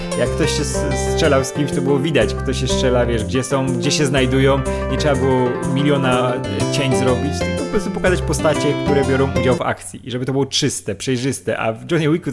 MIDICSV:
0, 0, Header, 1, 5, 480
1, 0, Start_track
1, 0, Tempo, 325027
1, 382, Time_signature, 12, 3, 24, 8
1, 14146, End_track
2, 0, Start_track
2, 0, Title_t, "Steel-string acoustic guitar"
2, 0, Program_c, 0, 25
2, 0, Note_on_c, 0, 69, 84
2, 169, Note_off_c, 0, 69, 0
2, 169, Note_on_c, 0, 72, 94
2, 632, Note_off_c, 0, 72, 0
2, 638, Note_on_c, 0, 70, 89
2, 860, Note_off_c, 0, 70, 0
2, 860, Note_on_c, 0, 69, 101
2, 1338, Note_off_c, 0, 69, 0
2, 1344, Note_on_c, 0, 67, 90
2, 1831, Note_off_c, 0, 67, 0
2, 1837, Note_on_c, 0, 69, 79
2, 2973, Note_off_c, 0, 69, 0
2, 9509, Note_on_c, 0, 62, 79
2, 9741, Note_off_c, 0, 62, 0
2, 9741, Note_on_c, 0, 64, 84
2, 10209, Note_on_c, 0, 67, 90
2, 10240, Note_off_c, 0, 64, 0
2, 10442, Note_off_c, 0, 67, 0
2, 10448, Note_on_c, 0, 65, 95
2, 10939, Note_on_c, 0, 72, 98
2, 10953, Note_off_c, 0, 65, 0
2, 11195, Note_off_c, 0, 72, 0
2, 11195, Note_on_c, 0, 69, 96
2, 11910, Note_off_c, 0, 69, 0
2, 12390, Note_on_c, 0, 62, 79
2, 12634, Note_off_c, 0, 62, 0
2, 12634, Note_on_c, 0, 64, 88
2, 13111, Note_on_c, 0, 67, 90
2, 13122, Note_off_c, 0, 64, 0
2, 13341, Note_off_c, 0, 67, 0
2, 13341, Note_on_c, 0, 65, 88
2, 13820, Note_off_c, 0, 65, 0
2, 13822, Note_on_c, 0, 72, 109
2, 14061, Note_off_c, 0, 72, 0
2, 14061, Note_on_c, 0, 69, 90
2, 14146, Note_off_c, 0, 69, 0
2, 14146, End_track
3, 0, Start_track
3, 0, Title_t, "Kora"
3, 0, Program_c, 1, 46
3, 0, Note_on_c, 1, 53, 78
3, 0, Note_on_c, 1, 60, 62
3, 0, Note_on_c, 1, 74, 60
3, 375, Note_on_c, 1, 48, 82
3, 456, Note_off_c, 1, 53, 0
3, 622, Note_on_c, 1, 67, 65
3, 822, Note_off_c, 1, 74, 0
3, 1089, Note_off_c, 1, 60, 0
3, 1094, Note_on_c, 1, 55, 74
3, 1095, Note_on_c, 1, 60, 65
3, 1557, Note_off_c, 1, 48, 0
3, 1574, Note_on_c, 1, 48, 74
3, 1897, Note_off_c, 1, 55, 0
3, 1898, Note_off_c, 1, 48, 0
3, 2053, Note_on_c, 1, 74, 62
3, 2293, Note_on_c, 1, 53, 80
3, 2708, Note_off_c, 1, 67, 0
3, 2769, Note_off_c, 1, 60, 0
3, 2775, Note_on_c, 1, 60, 67
3, 3255, Note_on_c, 1, 48, 80
3, 3340, Note_off_c, 1, 53, 0
3, 3504, Note_on_c, 1, 67, 62
3, 3690, Note_off_c, 1, 74, 0
3, 3976, Note_off_c, 1, 60, 0
3, 3977, Note_on_c, 1, 55, 76
3, 3982, Note_on_c, 1, 60, 64
3, 4445, Note_off_c, 1, 48, 0
3, 4462, Note_on_c, 1, 48, 66
3, 4782, Note_off_c, 1, 48, 0
3, 4782, Note_off_c, 1, 55, 0
3, 4945, Note_on_c, 1, 74, 64
3, 5177, Note_on_c, 1, 53, 71
3, 5590, Note_off_c, 1, 67, 0
3, 5660, Note_off_c, 1, 60, 0
3, 5665, Note_on_c, 1, 60, 67
3, 6146, Note_on_c, 1, 48, 80
3, 6225, Note_off_c, 1, 53, 0
3, 6267, Note_on_c, 1, 77, 56
3, 6394, Note_on_c, 1, 79, 65
3, 6507, Note_off_c, 1, 77, 0
3, 6513, Note_on_c, 1, 77, 62
3, 6581, Note_off_c, 1, 74, 0
3, 6634, Note_on_c, 1, 76, 62
3, 6757, Note_on_c, 1, 74, 62
3, 6875, Note_on_c, 1, 55, 73
3, 6877, Note_on_c, 1, 72, 66
3, 6980, Note_off_c, 1, 76, 0
3, 6986, Note_on_c, 1, 76, 62
3, 7074, Note_off_c, 1, 77, 0
3, 7104, Note_off_c, 1, 74, 0
3, 7110, Note_on_c, 1, 74, 69
3, 7222, Note_off_c, 1, 72, 0
3, 7228, Note_on_c, 1, 72, 65
3, 7333, Note_off_c, 1, 48, 0
3, 7350, Note_on_c, 1, 48, 71
3, 7350, Note_on_c, 1, 70, 64
3, 7467, Note_on_c, 1, 69, 70
3, 7586, Note_off_c, 1, 70, 0
3, 7592, Note_on_c, 1, 70, 66
3, 7666, Note_off_c, 1, 48, 0
3, 7666, Note_off_c, 1, 55, 0
3, 7711, Note_off_c, 1, 72, 0
3, 7717, Note_on_c, 1, 72, 77
3, 7769, Note_off_c, 1, 79, 0
3, 7826, Note_off_c, 1, 70, 0
3, 7832, Note_on_c, 1, 70, 63
3, 7921, Note_off_c, 1, 69, 0
3, 7943, Note_on_c, 1, 69, 64
3, 8058, Note_on_c, 1, 53, 71
3, 8062, Note_on_c, 1, 67, 68
3, 8147, Note_off_c, 1, 76, 0
3, 8189, Note_on_c, 1, 65, 62
3, 8304, Note_on_c, 1, 64, 58
3, 8324, Note_off_c, 1, 60, 0
3, 8420, Note_off_c, 1, 65, 0
3, 8426, Note_on_c, 1, 65, 63
3, 8544, Note_off_c, 1, 67, 0
3, 8544, Note_on_c, 1, 60, 64
3, 8550, Note_on_c, 1, 67, 60
3, 8664, Note_off_c, 1, 65, 0
3, 8670, Note_on_c, 1, 65, 66
3, 8746, Note_off_c, 1, 74, 0
3, 8758, Note_off_c, 1, 64, 0
3, 8794, Note_on_c, 1, 64, 63
3, 8911, Note_on_c, 1, 62, 64
3, 9037, Note_on_c, 1, 48, 89
3, 9106, Note_off_c, 1, 53, 0
3, 9271, Note_off_c, 1, 69, 0
3, 9277, Note_on_c, 1, 69, 69
3, 9365, Note_off_c, 1, 70, 0
3, 9471, Note_off_c, 1, 72, 0
3, 9741, Note_off_c, 1, 48, 0
3, 9752, Note_off_c, 1, 64, 0
3, 9757, Note_on_c, 1, 48, 79
3, 9758, Note_on_c, 1, 64, 70
3, 9847, Note_off_c, 1, 65, 0
3, 9994, Note_off_c, 1, 64, 0
3, 10000, Note_on_c, 1, 64, 71
3, 10228, Note_on_c, 1, 55, 81
3, 10461, Note_on_c, 1, 65, 70
3, 10545, Note_off_c, 1, 48, 0
3, 10545, Note_off_c, 1, 55, 0
3, 10636, Note_off_c, 1, 67, 0
3, 10945, Note_on_c, 1, 53, 85
3, 11034, Note_off_c, 1, 64, 0
3, 11186, Note_off_c, 1, 69, 0
3, 11191, Note_on_c, 1, 69, 65
3, 11202, Note_off_c, 1, 60, 0
3, 11392, Note_off_c, 1, 62, 0
3, 11415, Note_off_c, 1, 69, 0
3, 11421, Note_on_c, 1, 69, 72
3, 11422, Note_on_c, 1, 74, 62
3, 11906, Note_on_c, 1, 48, 82
3, 11981, Note_off_c, 1, 53, 0
3, 12129, Note_off_c, 1, 69, 0
3, 12135, Note_on_c, 1, 69, 68
3, 12604, Note_off_c, 1, 48, 0
3, 12621, Note_on_c, 1, 48, 81
3, 12622, Note_on_c, 1, 64, 69
3, 12711, Note_off_c, 1, 65, 0
3, 12851, Note_off_c, 1, 64, 0
3, 12857, Note_on_c, 1, 64, 71
3, 13058, Note_off_c, 1, 74, 0
3, 13086, Note_on_c, 1, 55, 82
3, 13328, Note_on_c, 1, 65, 77
3, 13416, Note_off_c, 1, 48, 0
3, 13416, Note_off_c, 1, 55, 0
3, 13570, Note_on_c, 1, 74, 63
3, 13811, Note_on_c, 1, 53, 83
3, 13899, Note_off_c, 1, 64, 0
3, 14045, Note_off_c, 1, 69, 0
3, 14051, Note_on_c, 1, 69, 66
3, 14146, Note_off_c, 1, 53, 0
3, 14146, Note_off_c, 1, 65, 0
3, 14146, Note_off_c, 1, 69, 0
3, 14146, Note_off_c, 1, 74, 0
3, 14146, End_track
4, 0, Start_track
4, 0, Title_t, "Fingered electric bass"
4, 0, Program_c, 2, 33
4, 0, Note_on_c, 2, 53, 84
4, 329, Note_off_c, 2, 53, 0
4, 392, Note_on_c, 2, 36, 84
4, 1049, Note_off_c, 2, 36, 0
4, 1123, Note_on_c, 2, 36, 89
4, 1775, Note_off_c, 2, 36, 0
4, 1831, Note_on_c, 2, 41, 76
4, 2048, Note_off_c, 2, 41, 0
4, 2544, Note_on_c, 2, 53, 90
4, 3206, Note_off_c, 2, 53, 0
4, 3267, Note_on_c, 2, 36, 91
4, 3929, Note_off_c, 2, 36, 0
4, 4001, Note_on_c, 2, 36, 95
4, 4656, Note_off_c, 2, 36, 0
4, 4702, Note_on_c, 2, 41, 74
4, 4925, Note_off_c, 2, 41, 0
4, 5428, Note_on_c, 2, 53, 84
4, 6091, Note_off_c, 2, 53, 0
4, 6158, Note_on_c, 2, 36, 86
4, 6816, Note_off_c, 2, 36, 0
4, 6875, Note_on_c, 2, 36, 84
4, 7535, Note_off_c, 2, 36, 0
4, 7602, Note_on_c, 2, 41, 87
4, 7817, Note_off_c, 2, 41, 0
4, 8336, Note_on_c, 2, 53, 82
4, 8985, Note_off_c, 2, 53, 0
4, 9049, Note_on_c, 2, 48, 93
4, 9481, Note_off_c, 2, 48, 0
4, 9518, Note_on_c, 2, 43, 89
4, 9735, Note_off_c, 2, 43, 0
4, 9753, Note_on_c, 2, 48, 86
4, 10192, Note_off_c, 2, 48, 0
4, 10245, Note_on_c, 2, 43, 92
4, 10458, Note_off_c, 2, 43, 0
4, 10473, Note_on_c, 2, 41, 90
4, 10910, Note_off_c, 2, 41, 0
4, 10953, Note_on_c, 2, 41, 85
4, 11171, Note_off_c, 2, 41, 0
4, 11186, Note_on_c, 2, 53, 94
4, 11847, Note_off_c, 2, 53, 0
4, 11906, Note_on_c, 2, 36, 94
4, 12345, Note_off_c, 2, 36, 0
4, 12371, Note_on_c, 2, 43, 84
4, 12597, Note_off_c, 2, 43, 0
4, 12623, Note_on_c, 2, 48, 98
4, 13062, Note_off_c, 2, 48, 0
4, 13090, Note_on_c, 2, 40, 99
4, 13315, Note_off_c, 2, 40, 0
4, 13326, Note_on_c, 2, 41, 82
4, 13772, Note_off_c, 2, 41, 0
4, 13802, Note_on_c, 2, 41, 90
4, 14030, Note_off_c, 2, 41, 0
4, 14048, Note_on_c, 2, 53, 89
4, 14146, Note_off_c, 2, 53, 0
4, 14146, End_track
5, 0, Start_track
5, 0, Title_t, "Drums"
5, 381, Note_on_c, 9, 82, 55
5, 529, Note_off_c, 9, 82, 0
5, 1105, Note_on_c, 9, 82, 62
5, 1252, Note_off_c, 9, 82, 0
5, 1828, Note_on_c, 9, 82, 61
5, 1975, Note_off_c, 9, 82, 0
5, 2191, Note_on_c, 9, 82, 21
5, 2339, Note_off_c, 9, 82, 0
5, 2546, Note_on_c, 9, 82, 64
5, 2694, Note_off_c, 9, 82, 0
5, 2787, Note_on_c, 9, 82, 19
5, 2935, Note_off_c, 9, 82, 0
5, 3270, Note_on_c, 9, 82, 57
5, 3418, Note_off_c, 9, 82, 0
5, 3991, Note_on_c, 9, 82, 65
5, 4139, Note_off_c, 9, 82, 0
5, 4711, Note_on_c, 9, 82, 61
5, 4858, Note_off_c, 9, 82, 0
5, 5084, Note_on_c, 9, 82, 23
5, 5232, Note_off_c, 9, 82, 0
5, 5431, Note_on_c, 9, 82, 60
5, 5578, Note_off_c, 9, 82, 0
5, 5682, Note_on_c, 9, 82, 19
5, 5830, Note_off_c, 9, 82, 0
5, 6159, Note_on_c, 9, 82, 54
5, 6278, Note_off_c, 9, 82, 0
5, 6278, Note_on_c, 9, 82, 19
5, 6426, Note_off_c, 9, 82, 0
5, 6877, Note_on_c, 9, 82, 55
5, 7004, Note_off_c, 9, 82, 0
5, 7004, Note_on_c, 9, 82, 21
5, 7152, Note_off_c, 9, 82, 0
5, 7488, Note_on_c, 9, 82, 20
5, 7597, Note_off_c, 9, 82, 0
5, 7597, Note_on_c, 9, 82, 56
5, 7744, Note_off_c, 9, 82, 0
5, 7837, Note_on_c, 9, 82, 17
5, 7961, Note_off_c, 9, 82, 0
5, 7961, Note_on_c, 9, 82, 21
5, 8109, Note_off_c, 9, 82, 0
5, 8312, Note_on_c, 9, 82, 61
5, 8432, Note_off_c, 9, 82, 0
5, 8432, Note_on_c, 9, 82, 19
5, 8580, Note_off_c, 9, 82, 0
5, 8677, Note_on_c, 9, 82, 21
5, 8791, Note_off_c, 9, 82, 0
5, 8791, Note_on_c, 9, 82, 20
5, 8917, Note_off_c, 9, 82, 0
5, 8917, Note_on_c, 9, 82, 19
5, 9034, Note_off_c, 9, 82, 0
5, 9034, Note_on_c, 9, 82, 69
5, 9182, Note_off_c, 9, 82, 0
5, 9518, Note_on_c, 9, 82, 22
5, 9666, Note_off_c, 9, 82, 0
5, 9751, Note_on_c, 9, 82, 63
5, 9878, Note_off_c, 9, 82, 0
5, 9878, Note_on_c, 9, 82, 22
5, 10026, Note_off_c, 9, 82, 0
5, 10460, Note_on_c, 9, 82, 57
5, 10607, Note_off_c, 9, 82, 0
5, 10699, Note_on_c, 9, 82, 19
5, 10846, Note_off_c, 9, 82, 0
5, 11183, Note_on_c, 9, 82, 61
5, 11330, Note_off_c, 9, 82, 0
5, 11553, Note_on_c, 9, 82, 20
5, 11701, Note_off_c, 9, 82, 0
5, 11778, Note_on_c, 9, 82, 19
5, 11901, Note_off_c, 9, 82, 0
5, 11901, Note_on_c, 9, 82, 60
5, 12048, Note_off_c, 9, 82, 0
5, 12374, Note_on_c, 9, 82, 18
5, 12522, Note_off_c, 9, 82, 0
5, 12611, Note_on_c, 9, 82, 65
5, 12759, Note_off_c, 9, 82, 0
5, 13334, Note_on_c, 9, 82, 62
5, 13482, Note_off_c, 9, 82, 0
5, 13571, Note_on_c, 9, 82, 19
5, 13719, Note_off_c, 9, 82, 0
5, 14051, Note_on_c, 9, 82, 59
5, 14146, Note_off_c, 9, 82, 0
5, 14146, End_track
0, 0, End_of_file